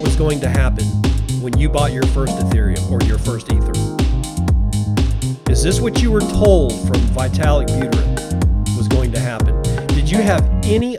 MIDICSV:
0, 0, Header, 1, 4, 480
1, 0, Start_track
1, 0, Tempo, 491803
1, 1494, Time_signature, 4, 2, 24, 8
1, 10553, End_track
2, 0, Start_track
2, 0, Title_t, "Grand piano"
2, 0, Program_c, 0, 0
2, 0, Note_on_c, 0, 51, 88
2, 0, Note_on_c, 0, 56, 83
2, 0, Note_on_c, 0, 58, 84
2, 0, Note_on_c, 0, 60, 82
2, 0, Note_on_c, 0, 65, 98
2, 1448, Note_off_c, 0, 51, 0
2, 1450, Note_off_c, 0, 56, 0
2, 1452, Note_off_c, 0, 58, 0
2, 1454, Note_off_c, 0, 60, 0
2, 1456, Note_off_c, 0, 65, 0
2, 1488, Note_on_c, 0, 49, 78
2, 1492, Note_on_c, 0, 56, 72
2, 1497, Note_on_c, 0, 58, 75
2, 1501, Note_on_c, 0, 60, 72
2, 1504, Note_on_c, 0, 65, 87
2, 2168, Note_off_c, 0, 49, 0
2, 2170, Note_off_c, 0, 56, 0
2, 2172, Note_off_c, 0, 58, 0
2, 2174, Note_off_c, 0, 60, 0
2, 2176, Note_off_c, 0, 65, 0
2, 2207, Note_on_c, 0, 54, 89
2, 2212, Note_on_c, 0, 56, 79
2, 2215, Note_on_c, 0, 58, 82
2, 2219, Note_on_c, 0, 61, 80
2, 2223, Note_on_c, 0, 65, 100
2, 3368, Note_off_c, 0, 54, 0
2, 3370, Note_off_c, 0, 56, 0
2, 3371, Note_off_c, 0, 58, 0
2, 3373, Note_off_c, 0, 61, 0
2, 3375, Note_off_c, 0, 65, 0
2, 3407, Note_on_c, 0, 51, 94
2, 3410, Note_on_c, 0, 56, 84
2, 3414, Note_on_c, 0, 58, 87
2, 3419, Note_on_c, 0, 60, 84
2, 3423, Note_on_c, 0, 65, 105
2, 5287, Note_off_c, 0, 51, 0
2, 5289, Note_off_c, 0, 56, 0
2, 5291, Note_off_c, 0, 58, 0
2, 5294, Note_off_c, 0, 60, 0
2, 5295, Note_off_c, 0, 65, 0
2, 5327, Note_on_c, 0, 49, 78
2, 5330, Note_on_c, 0, 56, 76
2, 5334, Note_on_c, 0, 58, 74
2, 5338, Note_on_c, 0, 60, 73
2, 5341, Note_on_c, 0, 65, 88
2, 6007, Note_off_c, 0, 49, 0
2, 6009, Note_off_c, 0, 56, 0
2, 6011, Note_off_c, 0, 58, 0
2, 6013, Note_off_c, 0, 60, 0
2, 6015, Note_off_c, 0, 65, 0
2, 6047, Note_on_c, 0, 54, 86
2, 6051, Note_on_c, 0, 56, 82
2, 6055, Note_on_c, 0, 58, 84
2, 6059, Note_on_c, 0, 61, 81
2, 6063, Note_on_c, 0, 65, 97
2, 7207, Note_off_c, 0, 54, 0
2, 7209, Note_off_c, 0, 56, 0
2, 7212, Note_off_c, 0, 58, 0
2, 7213, Note_off_c, 0, 61, 0
2, 7215, Note_off_c, 0, 65, 0
2, 7247, Note_on_c, 0, 51, 92
2, 7251, Note_on_c, 0, 56, 85
2, 7255, Note_on_c, 0, 58, 82
2, 7258, Note_on_c, 0, 60, 82
2, 7263, Note_on_c, 0, 65, 103
2, 9127, Note_off_c, 0, 51, 0
2, 9129, Note_off_c, 0, 56, 0
2, 9131, Note_off_c, 0, 58, 0
2, 9133, Note_off_c, 0, 60, 0
2, 9136, Note_off_c, 0, 65, 0
2, 9166, Note_on_c, 0, 49, 81
2, 9170, Note_on_c, 0, 56, 73
2, 9173, Note_on_c, 0, 58, 75
2, 9178, Note_on_c, 0, 60, 72
2, 9183, Note_on_c, 0, 65, 89
2, 9847, Note_off_c, 0, 49, 0
2, 9849, Note_off_c, 0, 56, 0
2, 9850, Note_off_c, 0, 58, 0
2, 9853, Note_off_c, 0, 60, 0
2, 9855, Note_off_c, 0, 65, 0
2, 9887, Note_on_c, 0, 54, 93
2, 9892, Note_on_c, 0, 56, 85
2, 9895, Note_on_c, 0, 58, 82
2, 9899, Note_on_c, 0, 61, 83
2, 9904, Note_on_c, 0, 65, 102
2, 10553, Note_off_c, 0, 54, 0
2, 10553, Note_off_c, 0, 56, 0
2, 10553, Note_off_c, 0, 58, 0
2, 10553, Note_off_c, 0, 61, 0
2, 10553, Note_off_c, 0, 65, 0
2, 10553, End_track
3, 0, Start_track
3, 0, Title_t, "Fingered electric bass"
3, 0, Program_c, 1, 33
3, 187, Note_on_c, 1, 48, 87
3, 255, Note_off_c, 1, 48, 0
3, 427, Note_on_c, 1, 41, 88
3, 664, Note_off_c, 1, 41, 0
3, 664, Note_on_c, 1, 44, 92
3, 733, Note_off_c, 1, 44, 0
3, 773, Note_on_c, 1, 44, 84
3, 857, Note_off_c, 1, 44, 0
3, 904, Note_on_c, 1, 44, 90
3, 973, Note_off_c, 1, 44, 0
3, 1015, Note_on_c, 1, 32, 99
3, 1174, Note_off_c, 1, 32, 0
3, 1255, Note_on_c, 1, 48, 88
3, 1337, Note_off_c, 1, 48, 0
3, 1494, Note_on_c, 1, 46, 97
3, 1577, Note_off_c, 1, 46, 0
3, 1736, Note_on_c, 1, 34, 94
3, 1818, Note_off_c, 1, 34, 0
3, 2106, Note_on_c, 1, 51, 87
3, 2174, Note_off_c, 1, 51, 0
3, 2346, Note_on_c, 1, 42, 90
3, 2414, Note_off_c, 1, 42, 0
3, 2586, Note_on_c, 1, 42, 91
3, 2654, Note_off_c, 1, 42, 0
3, 2693, Note_on_c, 1, 42, 84
3, 2776, Note_off_c, 1, 42, 0
3, 2823, Note_on_c, 1, 42, 93
3, 2892, Note_off_c, 1, 42, 0
3, 2934, Note_on_c, 1, 30, 97
3, 3093, Note_off_c, 1, 30, 0
3, 3174, Note_on_c, 1, 46, 88
3, 3257, Note_off_c, 1, 46, 0
3, 3412, Note_on_c, 1, 44, 95
3, 3496, Note_off_c, 1, 44, 0
3, 3654, Note_on_c, 1, 32, 96
3, 3737, Note_off_c, 1, 32, 0
3, 4025, Note_on_c, 1, 48, 90
3, 4094, Note_off_c, 1, 48, 0
3, 4265, Note_on_c, 1, 41, 92
3, 4505, Note_off_c, 1, 41, 0
3, 4505, Note_on_c, 1, 44, 92
3, 4574, Note_off_c, 1, 44, 0
3, 4613, Note_on_c, 1, 44, 84
3, 4697, Note_off_c, 1, 44, 0
3, 4744, Note_on_c, 1, 44, 89
3, 4813, Note_off_c, 1, 44, 0
3, 4853, Note_on_c, 1, 32, 98
3, 5013, Note_off_c, 1, 32, 0
3, 5096, Note_on_c, 1, 48, 90
3, 5178, Note_off_c, 1, 48, 0
3, 5332, Note_on_c, 1, 46, 93
3, 5416, Note_off_c, 1, 46, 0
3, 5573, Note_on_c, 1, 34, 98
3, 5656, Note_off_c, 1, 34, 0
3, 5948, Note_on_c, 1, 51, 90
3, 6015, Note_off_c, 1, 51, 0
3, 6186, Note_on_c, 1, 42, 93
3, 6254, Note_off_c, 1, 42, 0
3, 6428, Note_on_c, 1, 42, 93
3, 6495, Note_off_c, 1, 42, 0
3, 6668, Note_on_c, 1, 42, 101
3, 6951, Note_off_c, 1, 42, 0
3, 7016, Note_on_c, 1, 30, 93
3, 7098, Note_off_c, 1, 30, 0
3, 7148, Note_on_c, 1, 42, 90
3, 7215, Note_off_c, 1, 42, 0
3, 7255, Note_on_c, 1, 44, 94
3, 7337, Note_off_c, 1, 44, 0
3, 7492, Note_on_c, 1, 32, 94
3, 7576, Note_off_c, 1, 32, 0
3, 7865, Note_on_c, 1, 48, 87
3, 7934, Note_off_c, 1, 48, 0
3, 8104, Note_on_c, 1, 41, 88
3, 8346, Note_off_c, 1, 41, 0
3, 8346, Note_on_c, 1, 44, 94
3, 8414, Note_off_c, 1, 44, 0
3, 8456, Note_on_c, 1, 44, 84
3, 8538, Note_off_c, 1, 44, 0
3, 8585, Note_on_c, 1, 44, 91
3, 8654, Note_off_c, 1, 44, 0
3, 8693, Note_on_c, 1, 32, 98
3, 8853, Note_off_c, 1, 32, 0
3, 8932, Note_on_c, 1, 48, 86
3, 9016, Note_off_c, 1, 48, 0
3, 9173, Note_on_c, 1, 46, 96
3, 9256, Note_off_c, 1, 46, 0
3, 9413, Note_on_c, 1, 34, 100
3, 9496, Note_off_c, 1, 34, 0
3, 9786, Note_on_c, 1, 51, 90
3, 9854, Note_off_c, 1, 51, 0
3, 10025, Note_on_c, 1, 42, 89
3, 10094, Note_off_c, 1, 42, 0
3, 10264, Note_on_c, 1, 42, 95
3, 10333, Note_off_c, 1, 42, 0
3, 10372, Note_on_c, 1, 42, 85
3, 10456, Note_off_c, 1, 42, 0
3, 10506, Note_on_c, 1, 42, 96
3, 10553, Note_off_c, 1, 42, 0
3, 10553, End_track
4, 0, Start_track
4, 0, Title_t, "Drums"
4, 54, Note_on_c, 9, 36, 113
4, 54, Note_on_c, 9, 42, 80
4, 58, Note_on_c, 9, 38, 125
4, 151, Note_off_c, 9, 36, 0
4, 152, Note_off_c, 9, 42, 0
4, 156, Note_off_c, 9, 38, 0
4, 293, Note_on_c, 9, 46, 101
4, 391, Note_off_c, 9, 46, 0
4, 426, Note_on_c, 9, 42, 52
4, 524, Note_off_c, 9, 42, 0
4, 533, Note_on_c, 9, 42, 79
4, 534, Note_on_c, 9, 36, 120
4, 630, Note_off_c, 9, 42, 0
4, 632, Note_off_c, 9, 36, 0
4, 774, Note_on_c, 9, 46, 103
4, 871, Note_off_c, 9, 46, 0
4, 1015, Note_on_c, 9, 36, 118
4, 1015, Note_on_c, 9, 42, 81
4, 1019, Note_on_c, 9, 38, 116
4, 1112, Note_off_c, 9, 36, 0
4, 1113, Note_off_c, 9, 42, 0
4, 1117, Note_off_c, 9, 38, 0
4, 1148, Note_on_c, 9, 42, 52
4, 1246, Note_off_c, 9, 42, 0
4, 1255, Note_on_c, 9, 46, 99
4, 1353, Note_off_c, 9, 46, 0
4, 1495, Note_on_c, 9, 36, 121
4, 1495, Note_on_c, 9, 42, 79
4, 1592, Note_off_c, 9, 36, 0
4, 1593, Note_off_c, 9, 42, 0
4, 1733, Note_on_c, 9, 46, 106
4, 1831, Note_off_c, 9, 46, 0
4, 1974, Note_on_c, 9, 36, 123
4, 1974, Note_on_c, 9, 42, 80
4, 1978, Note_on_c, 9, 38, 122
4, 2072, Note_off_c, 9, 36, 0
4, 2072, Note_off_c, 9, 42, 0
4, 2075, Note_off_c, 9, 38, 0
4, 2215, Note_on_c, 9, 46, 103
4, 2312, Note_off_c, 9, 46, 0
4, 2346, Note_on_c, 9, 42, 52
4, 2444, Note_off_c, 9, 42, 0
4, 2454, Note_on_c, 9, 36, 125
4, 2455, Note_on_c, 9, 42, 77
4, 2551, Note_off_c, 9, 36, 0
4, 2553, Note_off_c, 9, 42, 0
4, 2694, Note_on_c, 9, 46, 108
4, 2792, Note_off_c, 9, 46, 0
4, 2933, Note_on_c, 9, 36, 123
4, 2933, Note_on_c, 9, 42, 78
4, 2937, Note_on_c, 9, 38, 121
4, 3031, Note_off_c, 9, 36, 0
4, 3031, Note_off_c, 9, 42, 0
4, 3034, Note_off_c, 9, 38, 0
4, 3066, Note_on_c, 9, 42, 52
4, 3164, Note_off_c, 9, 42, 0
4, 3174, Note_on_c, 9, 46, 102
4, 3272, Note_off_c, 9, 46, 0
4, 3413, Note_on_c, 9, 36, 121
4, 3414, Note_on_c, 9, 42, 74
4, 3510, Note_off_c, 9, 36, 0
4, 3512, Note_off_c, 9, 42, 0
4, 3653, Note_on_c, 9, 46, 109
4, 3751, Note_off_c, 9, 46, 0
4, 3892, Note_on_c, 9, 36, 123
4, 3894, Note_on_c, 9, 42, 77
4, 3897, Note_on_c, 9, 38, 122
4, 3990, Note_off_c, 9, 36, 0
4, 3991, Note_off_c, 9, 42, 0
4, 3995, Note_off_c, 9, 38, 0
4, 4134, Note_on_c, 9, 46, 107
4, 4232, Note_off_c, 9, 46, 0
4, 4264, Note_on_c, 9, 42, 51
4, 4362, Note_off_c, 9, 42, 0
4, 4372, Note_on_c, 9, 36, 124
4, 4374, Note_on_c, 9, 42, 74
4, 4470, Note_off_c, 9, 36, 0
4, 4471, Note_off_c, 9, 42, 0
4, 4613, Note_on_c, 9, 46, 107
4, 4711, Note_off_c, 9, 46, 0
4, 4853, Note_on_c, 9, 36, 126
4, 4854, Note_on_c, 9, 42, 75
4, 4858, Note_on_c, 9, 38, 118
4, 4950, Note_off_c, 9, 36, 0
4, 4951, Note_off_c, 9, 42, 0
4, 4955, Note_off_c, 9, 38, 0
4, 4985, Note_on_c, 9, 42, 50
4, 5082, Note_off_c, 9, 42, 0
4, 5093, Note_on_c, 9, 46, 110
4, 5190, Note_off_c, 9, 46, 0
4, 5333, Note_on_c, 9, 36, 118
4, 5333, Note_on_c, 9, 42, 72
4, 5430, Note_off_c, 9, 36, 0
4, 5430, Note_off_c, 9, 42, 0
4, 5574, Note_on_c, 9, 46, 107
4, 5671, Note_off_c, 9, 46, 0
4, 5813, Note_on_c, 9, 36, 119
4, 5813, Note_on_c, 9, 42, 73
4, 5817, Note_on_c, 9, 38, 117
4, 5911, Note_off_c, 9, 36, 0
4, 5911, Note_off_c, 9, 42, 0
4, 5914, Note_off_c, 9, 38, 0
4, 6054, Note_on_c, 9, 46, 107
4, 6151, Note_off_c, 9, 46, 0
4, 6186, Note_on_c, 9, 42, 50
4, 6284, Note_off_c, 9, 42, 0
4, 6294, Note_on_c, 9, 36, 124
4, 6295, Note_on_c, 9, 42, 73
4, 6391, Note_off_c, 9, 36, 0
4, 6393, Note_off_c, 9, 42, 0
4, 6534, Note_on_c, 9, 46, 106
4, 6632, Note_off_c, 9, 46, 0
4, 6774, Note_on_c, 9, 36, 125
4, 6774, Note_on_c, 9, 42, 73
4, 6777, Note_on_c, 9, 38, 116
4, 6871, Note_off_c, 9, 42, 0
4, 6872, Note_off_c, 9, 36, 0
4, 6875, Note_off_c, 9, 38, 0
4, 6906, Note_on_c, 9, 42, 47
4, 7003, Note_off_c, 9, 42, 0
4, 7013, Note_on_c, 9, 46, 104
4, 7111, Note_off_c, 9, 46, 0
4, 7253, Note_on_c, 9, 42, 73
4, 7254, Note_on_c, 9, 36, 118
4, 7351, Note_off_c, 9, 42, 0
4, 7352, Note_off_c, 9, 36, 0
4, 7494, Note_on_c, 9, 46, 104
4, 7591, Note_off_c, 9, 46, 0
4, 7627, Note_on_c, 9, 37, 67
4, 7724, Note_off_c, 9, 37, 0
4, 7734, Note_on_c, 9, 36, 115
4, 7735, Note_on_c, 9, 42, 74
4, 7739, Note_on_c, 9, 38, 112
4, 7832, Note_off_c, 9, 36, 0
4, 7833, Note_off_c, 9, 42, 0
4, 7836, Note_off_c, 9, 38, 0
4, 7975, Note_on_c, 9, 37, 65
4, 7975, Note_on_c, 9, 46, 104
4, 8073, Note_off_c, 9, 37, 0
4, 8073, Note_off_c, 9, 46, 0
4, 8106, Note_on_c, 9, 42, 50
4, 8204, Note_off_c, 9, 42, 0
4, 8214, Note_on_c, 9, 36, 116
4, 8214, Note_on_c, 9, 42, 76
4, 8312, Note_off_c, 9, 36, 0
4, 8312, Note_off_c, 9, 42, 0
4, 8454, Note_on_c, 9, 46, 106
4, 8552, Note_off_c, 9, 46, 0
4, 8693, Note_on_c, 9, 36, 122
4, 8694, Note_on_c, 9, 42, 74
4, 8698, Note_on_c, 9, 38, 108
4, 8791, Note_off_c, 9, 36, 0
4, 8791, Note_off_c, 9, 42, 0
4, 8795, Note_off_c, 9, 38, 0
4, 8826, Note_on_c, 9, 42, 50
4, 8924, Note_off_c, 9, 42, 0
4, 8934, Note_on_c, 9, 46, 102
4, 9031, Note_off_c, 9, 46, 0
4, 9172, Note_on_c, 9, 42, 77
4, 9173, Note_on_c, 9, 36, 113
4, 9270, Note_off_c, 9, 36, 0
4, 9270, Note_off_c, 9, 42, 0
4, 9413, Note_on_c, 9, 46, 98
4, 9511, Note_off_c, 9, 46, 0
4, 9544, Note_on_c, 9, 37, 65
4, 9641, Note_off_c, 9, 37, 0
4, 9652, Note_on_c, 9, 42, 79
4, 9653, Note_on_c, 9, 36, 111
4, 9656, Note_on_c, 9, 38, 115
4, 9750, Note_off_c, 9, 36, 0
4, 9750, Note_off_c, 9, 42, 0
4, 9754, Note_off_c, 9, 38, 0
4, 9892, Note_on_c, 9, 46, 98
4, 9990, Note_off_c, 9, 46, 0
4, 10024, Note_on_c, 9, 42, 53
4, 10122, Note_off_c, 9, 42, 0
4, 10133, Note_on_c, 9, 36, 115
4, 10133, Note_on_c, 9, 42, 76
4, 10230, Note_off_c, 9, 36, 0
4, 10231, Note_off_c, 9, 42, 0
4, 10373, Note_on_c, 9, 46, 100
4, 10471, Note_off_c, 9, 46, 0
4, 10553, End_track
0, 0, End_of_file